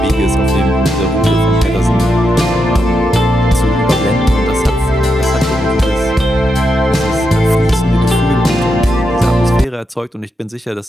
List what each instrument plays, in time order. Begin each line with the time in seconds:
Already playing: twelve-string acoustic guitar G3 E4 A4, clean electric guitar G4, analog synth pad A4 E5 G5 C6
0.10 picked electric bass C2, twelve-string acoustic guitar C4, clean electric guitar E4, kick, closed hi-hat
0.48 twelve-string acoustic guitar E4, closed hi-hat
0.85 twelve-string acoustic guitar C4, snare, closed hi-hat
1.23 picked electric bass A1, clean electric guitar E4, twelve-string acoustic guitar A4, closed hi-hat
1.61 picked electric bass A#1, twelve-string acoustic guitar F3, analog synth pad A#3 D5 A5, clean electric guitar F4, kick, closed hi-hat
2.00 twelve-string acoustic guitar D4, closed hi-hat
2.37 twelve-string acoustic guitar C4, clean electric guitar F4, snare, closed hi-hat
2.75 twelve-string acoustic guitar A4, kick, closed hi-hat
3.13 picked electric bass A#1, twelve-string acoustic guitar C4, clean electric guitar A4, closed hi-hat
3.51 twelve-string acoustic guitar D4, kick, closed hi-hat
3.89 twelve-string acoustic guitar C4, clean electric guitar G4, snare, closed hi-hat
4.27 twelve-string acoustic guitar A4, kick, closed hi-hat
4.65 picked electric bass C2, twelve-string acoustic guitar G3, analog synth pad A4 E5 G5, clean electric guitar A4, kick, closed hi-hat
5.03 twelve-string acoustic guitar D4, closed hi-hat
5.23 twelve-string acoustic guitar E4
5.41 twelve-string acoustic guitar C4, snare, closed hi-hat
5.79 twelve-string acoustic guitar A4, clean electric guitar C5, kick, closed hi-hat
6.17 picked electric bass C2, twelve-string acoustic guitar C4, clean electric guitar C5, kick, closed hi-hat
6.55 twelve-string acoustic guitar E4, closed hi-hat
6.93 twelve-string acoustic guitar C4, snare, closed hi-hat
7.31 picked electric bass A1, twelve-string acoustic guitar A4, closed hi-hat
7.69 picked electric bass A#1, twelve-string acoustic guitar F3, analog synth pad A#3 D5 A5, clean electric guitar A4, kick, closed hi-hat
8.07 twelve-string acoustic guitar D4, clean electric guitar G4, closed hi-hat
8.45 twelve-string acoustic guitar C4, snare, closed hi-hat
8.49 clean electric guitar F4
8.83 twelve-string acoustic guitar G4, kick, closed hi-hat
9.21 picked electric bass A#1, twelve-string acoustic guitar C4, closed hi-hat
9.59 twelve-string acoustic guitar D4, kick, closed hi-hat